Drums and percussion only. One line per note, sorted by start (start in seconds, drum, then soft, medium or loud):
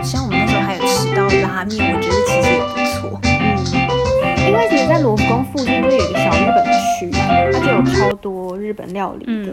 0.07 shekere soft
0.15 shekere medium
0.47 shekere medium
0.73 shekere soft
0.80 shekere soft
0.89 shekere medium
1.05 shekere soft
1.29 shekere medium
1.38 shekere soft
1.70 shekere medium
2.03 shekere soft
2.11 shekere medium
2.43 shekere medium
2.52 shekere soft
2.59 shekere soft
2.68 shekere soft
2.76 shekere soft
2.84 shekere medium
2.93 shekere soft
3.24 shekere medium
3.57 shekere soft
3.65 shekere medium
3.73 shekere soft
3.89 shekere soft
3.97 shekere soft
4.05 shekere medium
4.37 shekere loud
4.61 shekere soft
4.70 shekere soft
4.77 shekere medium
4.94 shekere soft
5.17 shekere medium
5.26 shekere soft
5.58 shekere medium
5.90 shekere soft
5.99 shekere medium
6.32 shekere loud
6.57 shekere soft
6.64 shekere soft
6.72 shekere medium
6.88 shekere soft
7.13 shekere medium
7.21 shekere soft
7.53 shekere medium
7.86 shekere soft
7.93 shekere medium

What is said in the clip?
像我们那时候还有吃到拉面，我觉得其实也不错。嗯，因为其实，在罗浮宫附近就有一个小日本区，它就有超多日本料理的。